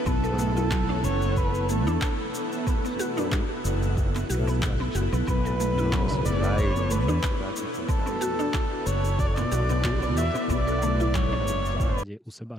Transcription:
Already playing: B3 E4 A4 B4
0.06 B1 B3 A4, kick, cabasa
0.24 A4, cabasa
0.39 A3, cabasa
0.57 E4, cabasa
0.71 F#3, kick, clap, cabasa
0.89 C#4
1.04 F#1 C#5, cabasa
1.22 cabasa
1.36 B4, kick, cabasa
1.54 cabasa
1.63 B4
1.69 A3 A4, cabasa
1.86 E2 D4, cabasa
2.01 kick, clap, cabasa
2.35 cabasa
2.52 cabasa
2.67 B3, kick, cabasa
2.85 B3, cabasa
2.99 F#4, cabasa
3.17 D4, cabasa
3.32 F#4, kick, clap, cabasa
3.64 F#1, cabasa
3.83 cabasa
3.97 kick, cabasa
4.15 B3, clap, cabasa
4.30 B1 F#4, cabasa
4.47 B3, cabasa
4.62 kick, clap, cabasa
4.80 B3
4.95 F#1 F#4, cabasa
5.12 B1 B3, cabasa
5.27 B1 B3 B4, kick, cabasa
5.45 A4, cabasa
5.60 A3, cabasa
5.78 E4, cabasa
5.93 F#3, kick, clap, cabasa
6.11 C#3
6.25 F#1 D5, cabasa
6.44 cabasa
6.58 C#5, kick, cabasa
6.76 cabasa
6.90 A3 B4, cabasa
7.08 E2 D4, cabasa
7.23 kick, clap, cabasa
7.56 cabasa
7.74 cabasa
7.88 B3 A4, kick, cabasa
8.06 B3, cabasa
8.21 F#4, cabasa
8.39 D4, cabasa
8.54 F#4, kick, clap, cabasa
8.86 F#1 C#5, cabasa
9.05 cabasa
9.19 D5, kick, cabasa
9.26 C#5
9.35 B3 D5, clap, cabasa
9.51 B1 F#4, cabasa
9.69 B3, cabasa
9.84 kick, clap, cabasa
10.02 B3, cabasa
10.16 E2 F#4 E5, cabasa
10.35 B3, cabasa
10.42 E5
10.49 B1 B3 D5, kick, cabasa
10.67 A4, cabasa
10.78 A3 A4, cabasa
11.00 E4, cabasa
11.14 F#3 C#5, kick, clap, cabasa
11.32 C#4 E4
11.47 F#1, cabasa
11.65 cabasa
11.80 B4, kick, cabasa
11.98 cabasa

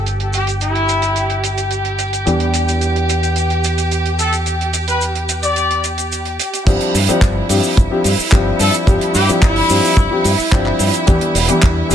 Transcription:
Already playing: G1 F3 G3 C4 D4 G4 G5
0.06 closed hi-hat, cabasa
0.20 closed hi-hat
0.33 G4, closed hi-hat, cabasa
0.47 closed hi-hat, cabasa
0.61 E4, closed hi-hat, cabasa
0.75 closed hi-hat
0.89 closed hi-hat, cabasa
1.02 closed hi-hat, cabasa
1.16 closed hi-hat, cabasa
1.30 closed hi-hat
1.44 closed hi-hat, cabasa
1.58 closed hi-hat, cabasa
1.71 closed hi-hat, cabasa
1.85 closed hi-hat
1.99 closed hi-hat, cabasa
2.13 closed hi-hat, cabasa
2.26 E2 E3 G3 B3 D4 G4, closed hi-hat, cabasa
2.40 closed hi-hat
2.54 closed hi-hat, cabasa
2.69 closed hi-hat, cabasa
2.81 closed hi-hat, cabasa
2.96 closed hi-hat
3.10 closed hi-hat, cabasa
3.23 closed hi-hat, cabasa
3.36 closed hi-hat, cabasa
3.50 closed hi-hat
3.64 closed hi-hat, cabasa
3.78 closed hi-hat, cabasa
3.91 closed hi-hat, cabasa
4.06 closed hi-hat
4.19 A4, closed hi-hat, cabasa
4.33 closed hi-hat, cabasa
4.46 closed hi-hat, cabasa
4.61 closed hi-hat
4.73 closed hi-hat, cabasa
4.88 B4, closed hi-hat, cabasa
5.01 closed hi-hat, cabasa
5.15 closed hi-hat
5.29 closed hi-hat, cabasa
5.43 D5, closed hi-hat, cabasa
5.56 closed hi-hat, cabasa
5.71 closed hi-hat
5.84 closed hi-hat, cabasa
5.98 closed hi-hat, cabasa
6.12 closed hi-hat, cabasa
6.25 closed hi-hat
6.40 closed hi-hat, cabasa
6.54 closed hi-hat, cabasa
6.66 G1 F3 G3 C4 D4 E4 G4 E5, kick, closed hi-hat, crash, cabasa
6.81 closed hi-hat
6.94 G2, open hi-hat, cabasa
7.08 F3 G3 C4 D4 G4, muted fingered electric bass stroke, closed hi-hat, cabasa
7.21 G1, kick, clap, closed hi-hat, cabasa
7.49 G2 F3 G3 C4 D4 G4, open hi-hat, cabasa
7.64 cabasa
7.77 G1, kick, closed hi-hat, cabasa
7.91 F3 G3 C4 D4 G4
8.04 G2, open hi-hat, cabasa
8.18 muted fingered electric bass stroke, cabasa
8.32 G1 F3 G3 C4 D4 G4, kick, clap, closed hi-hat, cabasa
8.59 G2 A4, open hi-hat, cabasa
8.74 closed hi-hat, cabasa
8.87 G1 F3 G3 C4 D4 G4, kick, closed hi-hat, cabasa
9.01 closed hi-hat
9.14 G2 G4, open hi-hat, cabasa
9.28 F3 G3 C4 D4 G4, muted fingered electric bass stroke, closed hi-hat, cabasa
9.42 G1 E4, kick, clap, closed hi-hat, cabasa
9.56 open hi-hat
9.69 G2 F3 G3 C4 D4 G4, open hi-hat, cabasa
9.85 cabasa
9.97 G1, kick, closed hi-hat, cabasa
10.10 F3 G3 C4 D4 G4
10.24 G2, open hi-hat, cabasa
10.39 muted fingered electric bass stroke, cabasa
10.52 G1 F3 G3 C4 D4 G4, kick, clap, closed hi-hat, cabasa
10.66 clap
10.79 G2, open hi-hat, cabasa
10.94 closed hi-hat, cabasa
11.07 E2 E3 G3 B3 D4 G4, kick, closed hi-hat, cabasa
11.21 closed hi-hat
11.35 E1, open hi-hat, cabasa
11.48 E3 G3 B3 D4 G4, muted fingered electric bass stroke, closed hi-hat, cabasa
11.62 E2, kick, clap, closed hi-hat, cabasa
11.89 E1 E3 G3 B3 D4 G4, open hi-hat, cabasa

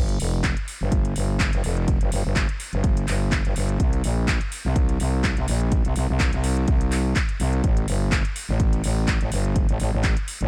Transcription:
Already playing: G1
0.09 closed hi-hat
0.20 F1, open hi-hat
0.44 kick, clap, closed hi-hat
0.57 closed hi-hat
0.68 open hi-hat
0.81 G1
0.92 kick, closed hi-hat
1.05 closed hi-hat
1.16 G1, open hi-hat
1.40 kick, clap, closed hi-hat
1.53 G1, closed hi-hat
1.64 F1, open hi-hat
1.77 closed hi-hat
1.88 kick, closed hi-hat
2.01 G1, closed hi-hat
2.12 G1, open hi-hat
2.25 G1
2.36 kick, clap, closed hi-hat
2.49 closed hi-hat
2.60 open hi-hat
2.73 G1, closed hi-hat
2.84 kick, closed hi-hat
2.97 closed hi-hat
3.08 G1, clap, open hi-hat
3.32 kick, clap, closed hi-hat
3.45 G1, closed hi-hat
3.56 G1, open hi-hat
3.69 closed hi-hat
3.80 kick, closed hi-hat
3.93 closed hi-hat
4.04 A#1, open hi-hat
4.28 kick, clap, closed hi-hat
4.41 closed hi-hat
4.52 open hi-hat
4.65 C2
4.76 kick, closed hi-hat
4.89 closed hi-hat
5.00 C2, open hi-hat
5.24 kick, clap, closed hi-hat
5.37 C2, closed hi-hat
5.48 A#1, open hi-hat
5.61 closed hi-hat
5.72 kick, closed hi-hat
5.85 C2, closed hi-hat
5.96 C2, open hi-hat
6.09 C2
6.20 kick, clap, closed hi-hat
6.33 C2, closed hi-hat
6.44 open hi-hat
6.57 closed hi-hat
6.68 kick, closed hi-hat
6.81 closed hi-hat
6.92 clap, open hi-hat
7.16 kick, clap, closed hi-hat
7.29 closed hi-hat
7.40 C2, open hi-hat
7.53 closed hi-hat
7.64 kick, closed hi-hat
7.77 closed hi-hat
7.88 G1, open hi-hat
8.12 kick, clap, closed hi-hat
8.25 closed hi-hat
8.36 open hi-hat
8.49 A1
8.60 kick, closed hi-hat
8.73 closed hi-hat
8.84 A1, open hi-hat
9.08 kick, clap, closed hi-hat
9.21 A1, closed hi-hat
9.32 G1, open hi-hat
9.45 closed hi-hat
9.56 kick, closed hi-hat
9.69 A1, closed hi-hat
9.80 A1, open hi-hat
9.93 A1
10.04 kick, clap, closed hi-hat
10.17 closed hi-hat
10.28 open hi-hat
10.41 A1, closed hi-hat

